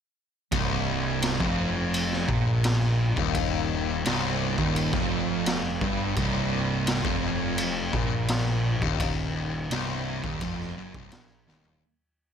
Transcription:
0.52 C1 C2, kick, ride bell
1.22 snare, ride bell
1.40 F1 F2, kick
1.94 ride bell
2.12 snare
2.28 A#1 A#2, kick
2.64 snare, ride bell
3.16 D#1 D#2, kick
3.35 kick, ride bell
4.05 C1 C2, snare, ride bell
4.58 D#1 D#2, kick
4.76 ride bell
4.93 F1 F2, kick, snare
5.46 snare, ride bell
5.81 G1 G2, kick
6.16 C1 C2, kick, ride bell
6.87 snare, ride bell
7.04 F1 F2, kick
7.58 ride bell
7.93 A#1 A#2, kick
8.28 snare, ride bell
8.82 D#1 D#2, kick
9.00 kick, ride bell
9.71 C1 C2, snare, ride bell
10.24 D#1 D#2, kick
10.41 F1 F2, kick, ride bell
10.60 snare
10.78 F#1 F#2
10.94 C1 C2, kick
11.12 A#1 A#2, snare, ride bell
11.48 D#1 D#2, snare
11.65 floor tom

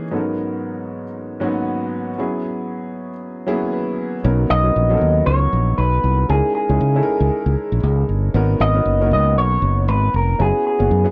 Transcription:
Already playing: E3 A#3 C#4 D#4 G#4
0.11 G#2 F#3 B3 C#4 D#4 A4
0.19 A#4
1.40 G#2 F#3 A#3 C#4 D#4 F#4
1.47 B3
2.18 F#3 B3 C#4 E4 G#4
3.46 F#3 A#3 C#4 E4 G#4
3.53 B3
3.73 B4
4.24 B1 F#3 B3 C#4 D#4 A#4
4.50 B1 D#5
4.64 F#3 B3 C#4 D#4 A#4
4.76 A#1
4.89 F#3 B3 C#4 D#4 A4
4.97 A#4
5.01 D#2
5.26 C#2 C#5
5.53 A#1
5.78 B1 B4
6.04 C2
6.29 C#2 G#3 C#4 D#4 E4 G#4 A#4
6.55 G#4
6.69 C#2 G#3 C#4 D#4 E4 G#4
6.81 C#3
6.95 G#3 C#4 D#4 E4 A4
7.03 A#4
7.20 C#2
7.46 C#2
7.72 A#1
7.83 C#2
8.09 G1
8.34 G#1 B3 C#4 D#4 F#4 A#4
8.60 G#1 D#5
8.75 B3 C#4 D#4 F#4 A#4
8.86 F#1
9.00 A#3 C#4 D#4 F#4 A#4
9.06 B3
9.11 C#2 D#5
9.37 B1 C#5
9.62 F#1
9.88 G#1 B4
10.14 F1 A#4
10.39 F#1 B3 C#4 E4 F#4 G#4
10.67 G#4
10.79 F#1 B3 C#4 E4 F#4 G#4
10.91 F#2
11.04 B3 C#4 E4 F#4 G#4

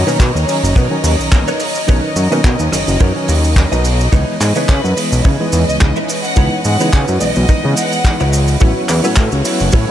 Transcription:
Already playing: C#5 D#5 A#5
0.07 B2 D#3 F#3 A#3 C#4 D#4 A#4 B4 C#5, shaker
0.20 B2, kick, clap, shaker
0.35 D#2, shaker
0.47 D#3 F#3 C#4, open hi-hat, shaker
0.64 F#1, shaker
0.75 B2 D#4 A#4 B4 C#5, kick, shaker
0.91 D#3 F#3 C#4
1.04 D#2, open hi-hat, shaker
1.19 B1, shaker
1.31 B1 D#3 F#3 A#3 C#4, kick, clap, shaker
1.48 D#4 A#4 B4 C#5, shaker
1.60 open hi-hat, shaker
1.75 muted clean electric guitar stroke, shaker
1.87 B1 D#3 F#3 C#4 D#4 A#4 B4 C#5, kick, shaker
2.16 F#2, open hi-hat, shaker
2.31 B2 D#3 F#3 A#3 C#4 D#4 A#4 B4 D#5, shaker
2.44 B2, kick, clap, shaker
2.59 D#2, shaker
2.72 F#1 D#3 F#3 C#4, cross-stick, open hi-hat, shaker
2.88 F#1, shaker
3.00 F#2 D#4 A#4 B4 C#5, kick, shaker
3.15 D#3 F#3 C#4
3.28 D#2, open hi-hat, shaker
3.44 shaker
3.56 D#3 F#3 A#3 C#4, kick, clap, shaker
3.72 B1 D#4 A#4 B4 D#5, shaker
3.84 open hi-hat, shaker
4.00 muted clean electric guitar stroke, shaker
4.12 C#2 E3 G#3 B3 C#4 D#4 E4 B4 C#5 D#5, kick, shaker
4.40 G#2, clap, open hi-hat, shaker
4.56 C#3 E3 G#3 B3 D#4 E4 B4 C#5, shaker
4.69 C#3 B4, kick, clap, shaker
4.84 F#2, shaker
4.96 E3 G#3 B3 D#5, open hi-hat, shaker
5.12 B1, shaker
5.24 C#3 D#4 E4 B4 C#5, kick, shaker
5.40 E3 G#3 B3 D#5
5.52 E2, open hi-hat, shaker
5.69 C#2 D#5, shaker
5.80 C#2 E3 G#3 B3 D#4 D#5, kick, clap, shaker
5.96 D#4 E4 B4 E5, shaker
6.08 open hi-hat, shaker
6.24 F#5, muted clean electric guitar stroke, shaker
6.36 C#2 E3 G#3 B3 D#4 E4 B4 C#5, kick, shaker
6.64 G#2 F#5, open hi-hat, shaker
6.80 C#3 E3 G#3 B3 D#4 E4 B4 C#5, shaker
6.93 C#3, kick, clap, shaker
7.08 F#2, shaker
7.20 B1 E3 G#3 B3 D#5, open hi-hat, shaker
7.36 B1, shaker
7.49 D#4 E4 B4 D#5, kick, shaker
7.64 C#3 E3 G#3 B3 D#5
7.76 F#5, open hi-hat, shaker
7.92 shaker
8.04 E3 G#3 B3 D#4, kick, clap, shaker
8.20 C#2 D#4 E4 B4 C#5, shaker
8.33 open hi-hat, shaker
8.48 muted clean electric guitar stroke, shaker
8.60 A1 F#3 A3 B3 C#4 E4 F#4 A4 B4 C#5, kick, shaker
8.89 E2, clap, open hi-hat, shaker
9.04 A2 F#3 B3 C#4 E4 F#4 A4 B4 C#5, shaker
9.16 A2, kick, clap, shaker
9.32 C#2, shaker
9.44 F#3 B3 C#4 E4, open hi-hat, shaker
9.60 F#1, shaker
9.72 A2 F#4 A4 B4 C#5, kick, shaker

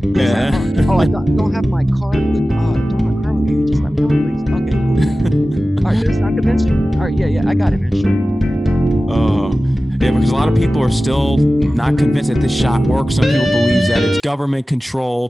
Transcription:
0.03 G2
0.14 G2 A3 C4 D4 G4
0.41 muted fingered electric bass stroke
0.52 G1 A3 C4 D4 E4
0.66 muted fingered electric bass stroke
0.76 F1 A3 C4 D4 F4
1.02 G1
1.27 D2
1.39 G2
1.64 C2
1.88 C2
2.12 D2 A3 C4 E4 G4
2.49 A1 A3 C4 E4 G4
2.74 C2 A3 C4 E4 G4
2.99 A1
3.12 muted fingered electric bass stroke
3.23 D2
3.48 D3
3.72 D2
3.85 muted fingered electric bass stroke
3.98 D3
4.10 D3 A3 C4 E4 G4
4.34 muted fingered electric bass stroke
4.46 D2 A3 C4 E4 F#4
4.59 muted fingered electric bass stroke
4.71 C2 A3 C4 E4 G4
4.95 D2
5.20 A1
5.32 D3
5.57 G2
5.81 A1
6.06 G1 A3 C4 D4 F4
6.43 D2 A3 C4 D4 F4
6.68 F1 A3 C4 D4 G4
6.93 D2
7.05 muted fingered electric bass stroke
7.17 G1
7.42 G2
7.67 G1
7.79 muted fingered electric bass stroke
7.92 G2
8.04 G2 A3 C4 D4 F4
8.29 muted fingered electric bass stroke
8.41 G1 A3 C4 D4 F4
8.54 muted fingered electric bass stroke
8.65 F1 A3 C4 D4 F4
8.91 G1
9.15 D2
9.28 G2
9.52 C2
9.77 C2
10.01 D2 A3 C4 E4 G4
10.37 A1 A3 C4 E4 A4
10.61 C2 A3 C4 E4 G4
10.88 A1
11.01 muted fingered electric bass stroke
11.13 D2
11.38 D3
11.62 D2
11.74 muted fingered electric bass stroke
11.86 D3
11.97 D3 A3 C4 E4 F#4
12.23 muted fingered electric bass stroke
12.34 D2 A3 C4 E4 F#4
12.48 muted fingered electric bass stroke
12.59 C2 A3 C4 E4 G4
12.84 D2
13.09 A1
13.22 D3 D5
13.46 G2
13.71 F#2
13.94 G2 A#3 C4 F4 G4 A#4

